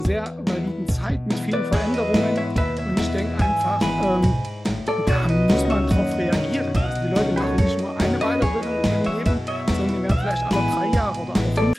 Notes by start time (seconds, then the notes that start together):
0.05 E2, kick, closed hi-hat
0.26 closed hi-hat
0.47 E3 G#3 B3 E4, snare, closed hi-hat
0.67 B3 E4
0.88 B1 B2, kick, closed hi-hat
1.10 kick
1.30 E3 G#3 B3 E4, snare, closed hi-hat
1.52 B4 D5, closed hi-hat
1.72 E2 E4 G#4 B4 C#5, kick, crash, ride
1.94 B4 D#5, ride
2.14 G#2 E3 G#3 B3 E4, snare, ride
2.36 C#5 E5, ride
2.56 D#2 B2 B4 E5, kick, ride
2.77 C#5 E5, ride
2.97 E2 E3 G#3 B3 E4, snare, ride
3.18 ride
3.39 E2 G#2 E5 G#5, kick, ride
3.61 ride
3.80 G#1 E3 G#3 B3 E4 G#5 B5, snare, ride
4.01 B3 E4, ride
4.22 B1 G#2, kick, ride
4.44 muted upright bass stroke, ride
4.65 G#1 A2, snare, ride
4.86 A4 D5, muted upright bass stroke, ride
5.07 B1 B2 E4 F#4 G#4 B4 C#5, kick, ride
5.27 D#4 B4 D#5, ride
5.33 F#4
5.48 C#2 B2 D#3 C#4 F#4, snare, ride
5.65 D#5
5.70 C#5 E5, ride
5.91 D#2 F#2 D#5 F#5, kick, ride
6.11 ride
6.33 F#2 B2 D#3 C#4 F#4, snare, ride
6.54 ride
6.74 B1 B2 D#5 F#5, kick, ride
6.95 ride
7.15 C#2 B2 D#3 C#4 F#4, snare, ride
7.36 A4 C#5, ride
7.58 F#2 A4 C#5, kick, ride
7.79 D#5, ride
8.00 F2 B2 D#3 C#4 F#4, snare, ride
8.21 C#4 F#4 B4 D#5, ride
8.41 E2 E4 G#4 B4 C#5, kick, ride
8.62 B4 D#5, ride
8.84 G#2 E3 G#3 B3 E4, snare, ride
9.04 C#5 E5, muted upright bass stroke, ride
9.26 F#2 B2 B4 E5, kick, ride
9.47 C#5 E5, ride
9.68 E2 E3 G#3 B3 E4, snare, ride
9.89 B3 E4, ride
10.09 B1 E2 E5 G#5, kick, ride
10.31 ride
10.51 A1 E3 G#3 B3 E4 G#5 B5, snare, ride
10.72 B3 E4, muted upright bass stroke, ride
10.93 G#1 B2, kick, ride
11.14 ride
11.35 A1 E3 G#3 B3 E4, snare, ride
11.56 A4 D5, ride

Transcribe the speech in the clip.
sehr validen Zeit mit vielen Veränderungen und ich denke einfach, ähm, da muss man drauf reagieren. Also die Leute machen nicht nur eine Weiterbildung in ihrem Leben, sondern die werden vielleicht alle drei Jahre oder alle fünf